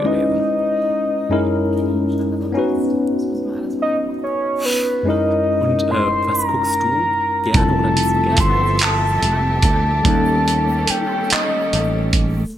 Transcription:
0.04 tine electric piano G#3 C#4 D#4 E4 B4, soft synth lead D#5
1.29 tine electric piano F#2 G#3 C#4 D#4 E4 A#4
2.52 tine electric piano B3 C#4 D#4
2.57 tine electric piano F#4 B4
3.82 soft synth lead D#5
4.24 soft synth lead C#5
4.65 soft synth lead B4
5.03 tine electric piano F#2 G#3 C#4
5.07 tine electric piano D#4 E4 A#4, soft synth lead D#5
5.91 soft synth lead C6
6.33 soft synth lead A#5
7.53 fretless electric bass F1, string section F3 G4 A4 E5, tine electric piano G3 C4 E4, soft synth lead A5, kick, closed hi-hat
7.58 tine electric piano F4 A4
7.97 closed hi-hat
8.37 fretless electric bass G1, soft synth lead C6, kick, closed hi-hat
8.79 soft synth lead A5, clap, closed hi-hat
9.22 fretless electric bass F1, closed hi-hat
9.62 fretless electric bass D2, soft synth lead A5, kick, closed hi-hat
10.03 fretless electric bass D#2, string section D#3 C#4 A4, tine electric piano G3 A#3 C#4, kick, closed hi-hat
10.07 tine electric piano D#4 A4
10.48 closed hi-hat
10.87 soft synth lead G5, muted fretless electric bass stroke, closed hi-hat
11.30 soft synth lead D#5, muted fretless electric bass stroke, clap, closed hi-hat
11.73 fretless electric bass A1, closed hi-hat
12.13 kick, closed hi-hat

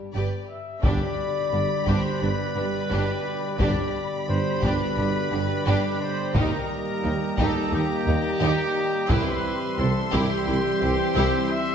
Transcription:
Already playing: french horn section G3
0.14 double bass section G1, cello section G2, viola section G4, violin section B4 D5
0.50 trumpet section E5
0.83 tuba G1, double bass section G1, cello section G2, french horn section B2 G4, trombone section D3 G3, pipe organ G3 G4 D5 B5, viola section D4, violin section G4 B5, trumpet section D5, taiko
1.52 tuba G1, double bass section G1, cello section G2, violin section B3, viola section D4
1.86 tuba G1, double bass section G1, cello section G2, viola section D4, violin section G4, trumpet section C5, taiko
2.20 tuba G1, double bass section G1, cello section G2, violin section D4, viola section D4, trumpet section B4
2.55 tuba G1, double bass section G1, cello section G2, violin section B3, viola section D4
2.90 double bass section G1, tuba G1, cello section G2, viola section D4, violin section G4
3.59 tuba G1, double bass section G1, cello section G2, french horn section B2 G4, trombone section D3 G3, pipe organ G3 G4 D5 B5, viola section D4, violin section G4 B5, trumpet section D5, taiko
4.28 double bass section G1, tuba G1, cello section G2, violin section B3, viola section D4, trumpet section C5
4.61 double bass section G1, tuba G1, cello section G2, viola section D4, violin section G4, trumpet section B4, taiko
4.97 tuba G1, double bass section G1, cello section G2, violin section D4, viola section D4
5.32 tuba G1, double bass section G1, cello section G2, violin section B3, viola section D4
5.66 tuba G1, double bass section G1, cello section G2, viola section D4, violin section G4
6.00 trumpet section C5
6.34 tuba D#2, cello section D#2, double bass section D#2, trombone section D#3, french horn section A#3, pipe organ A#3 D#5, viola section D#4, violin section G4 A#5, trumpet section A#4, taiko
7.04 tuba D#2, cello section D#2, double bass section D#2, violin section A#3, viola section D#4
7.37 tuba D#2, cello section D#2, double bass section D#2, viola section D#4, violin section G4, trumpet section A4, taiko
7.72 tuba D#2, cello section D#2, double bass section D#2, viola section D#4, violin section D#4, trumpet section G4
8.06 double bass section D#2, tuba D#2, cello section D#2, violin section A#3, viola section D#4
8.40 cello section D#2, double bass section D#2, tuba D#2, viola section D#4, violin section G4
9.09 tuba C2, cello section C2, double bass section C2, trombone section E3 G3, pipe organ G3 C4 G4 E5, french horn section C4 G4, viola section E4, violin section G4 C6, trumpet section B4, taiko
9.78 tuba C2, cello section C2, double bass section C2, violin section C4, viola section E4, trumpet section A4
10.13 tuba C2, cello section C2, double bass section C2, viola section E4, violin section G4, trumpet section G4, taiko
10.47 tuba C2, cello section C2, double bass section C2, violin section E4, viola section E4
10.82 tuba C2, cello section C2, double bass section C2, violin section C4, viola section E4
11.16 tuba C2, cello section C2, double bass section C2, viola section E4, violin section G4
11.50 trumpet section E5

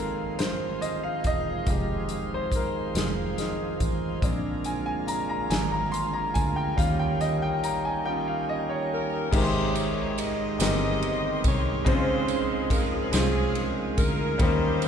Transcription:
Already playing: fingered electric bass G#1, tonewheel organ D#3 F3 G#3 C4 F4, grand piano F3 A#3 C4 A4 A#4, pipe organ G#3 D#4 F4 C5
0.39 fingered electric bass F1, grand piano C5, snare, closed hi-hat
0.81 grand piano D#5, closed hi-hat
1.03 grand piano F5
1.24 fingered electric bass E1, grand piano D#5, kick, closed hi-hat
1.67 fingered electric bass F1, grand piano G#3 D#4 G4, kick, closed hi-hat
2.09 closed hi-hat
2.34 grand piano C5
2.52 grand piano A#4, kick, closed hi-hat
2.95 fingered electric bass F1, grand piano G#4, snare, closed hi-hat
3.38 grand piano F3 G#3 D#4, snare, closed hi-hat
3.80 fingered electric bass A1, kick, closed hi-hat
4.21 fingered electric bass A#1, tonewheel organ D3 A#3, grand piano G#3 C4 D4, pipe organ D4 F4 A#4, kick, closed hi-hat
4.64 grand piano G#5, closed hi-hat
4.86 grand piano G#5
5.07 grand piano A#5, closed hi-hat
5.29 grand piano A#5
5.50 fingered electric bass G#1, grand piano G#5, snare, closed hi-hat
5.72 grand piano A#5
5.92 grand piano C6, closed hi-hat
6.13 grand piano A#5
6.34 fingered electric bass D2, grand piano G#5, kick, closed hi-hat
6.56 grand piano G5
6.76 fingered electric bass D#2, tonewheel organ D#3 G3 A#3 C#4 G4, grand piano G3 C#4 F4 F5, pipe organ C#4 D#4 G4, kick, closed hi-hat
6.99 grand piano G5
7.21 grand piano D#5, closed hi-hat
7.42 grand piano G5
7.63 grand piano A#5, closed hi-hat
7.85 grand piano G#5
8.05 grand piano G3 C#4 F4 G5
8.28 grand piano F5
8.49 grand piano D#5
8.69 grand piano C#5
8.94 saxophone section A#4
9.31 fingered electric bass G#1, grand piano G#2 C3 G#3 D#4 G4 A#4, tonewheel organ D#3 G#3 D#4 G4, saxophone section D#4 G4, kick, crash
9.36 saxophone section C5
9.42 grand piano C6
9.75 saxophone section C#5, ride bell, tambourine
10.18 saxophone section D#5, ride bell, tambourine
10.58 fingered electric bass G1, grand piano G#3 B3 D#4 G4 A#4, saxophone section G4 C5 D#5, snare, ride bell, tambourine
10.65 grand piano C4
11.02 ride bell
11.44 fingered electric bass C2, saxophone section C#5, kick, ride bell, tambourine
11.84 fingered electric bass C#2, grand piano C#3 G#3 C4 C#4 F4 C5, tonewheel organ F3 F4 G#4, saxophone section F4 G#4 C5, kick, ride bell
12.28 ride bell, tambourine
12.70 saxophone section A#4, kick, ride bell, tambourine
13.11 fingered electric bass C2, grand piano G#3 C4 C#4 F4 C5, saxophone section G#4, snare, ride bell, tambourine
13.55 ride bell
13.98 fingered electric bass D2, saxophone section A#4, kick, ride bell, tambourine
14.38 fingered electric bass D#2, grand piano D#3 G3 A#3 C#4 D#4 A#4, tonewheel organ G3 A#3 D#4 G4, saxophone section G4 C5, kick, ride bell
14.82 ride bell, tambourine

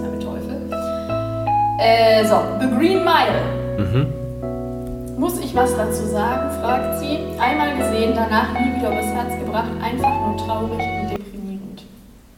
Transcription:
Already playing: tine electric piano E2 E3 G#3 B3 E4 B4, clean electric guitar B4
0.13 clean electric guitar A4
0.72 clean electric guitar E5
1.09 tine electric piano A1 A2 A3 C4 E4 C5, clean electric guitar E5
1.47 clean electric guitar G#5
1.84 clean electric guitar F#5
2.19 tine electric piano A3 C4 E4 C5, clean electric guitar E5
2.95 clean electric guitar E5
3.30 tine electric piano B1 B2 B3 C#4 F#4 C#5, clean electric guitar C#5
4.43 tine electric piano B3 C#4 F#4 E5
5.54 tine electric piano E2 E3 G#3 E4 F#4 B4, string section E3 G#3 F#4, clean electric guitar B4
6.32 clean electric guitar E5
6.65 tine electric piano G#3 E4 F#4 B4
6.69 clean electric guitar E5
7.43 clean electric guitar F#5
7.77 tine electric piano E2 E3 G#3 E4 F#4 B4, clean electric guitar E5
8.56 clean electric guitar F#5
8.89 tine electric piano G#3 E4 F#4 B4, clean electric guitar F#5
9.99 tine electric piano F#1 F#2 A3 E4 F#4 C#5, string section A3 F#4
10.04 clean electric guitar A5
10.80 clean electric guitar F#5
11.11 tine electric piano A3 E4 F#4 G#4

